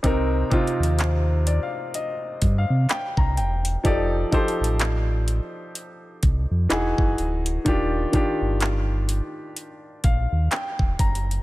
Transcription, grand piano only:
0.03 C3 C4 D#4 A#4
0.50 C3 C4 D#4 F4
1.47 D5
1.63 F5
1.95 D#5
2.58 F5
2.90 G5
3.18 A#5
3.37 G5
3.83 F3 D#4 G4 A4 D5
4.31 F3 D#4 G4 A4 C5
6.69 E3 D#4 F#4 G#4
7.65 D#3 D4 F4 G4
8.12 D#3 D4 F4 G4
10.04 F5
10.52 G5
11.00 A#5

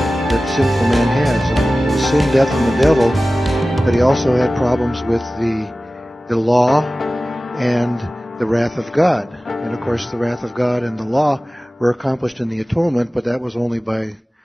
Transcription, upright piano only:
Already playing: G3 D4 D#4 F4
0.00 D#3 C4
0.93 D#3 C4
1.56 D#3 G3 C4 D4
2.03 D#3 C4
2.50 C3 A3
2.83 C3 G3
4.09 G2 D3 A#3 D4 G4 A4
4.40 A#3 D4 G4 A4
6.67 G2 D3 A#3 D4 G4 A4
7.00 A3 D4 G4 A4
7.06 A#3
9.45 G2 A#3 D4 G4
9.50 A4

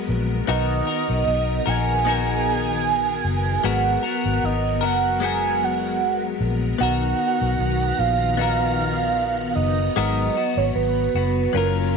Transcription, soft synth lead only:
0.49 D#5
1.68 G#5
3.65 F#5
4.44 D#5
4.84 F#5
5.24 G#5
5.64 F#5
6.80 F#5
7.98 F5
9.55 D#5
9.96 D#5
10.57 C#5
10.75 B4
11.54 A#4

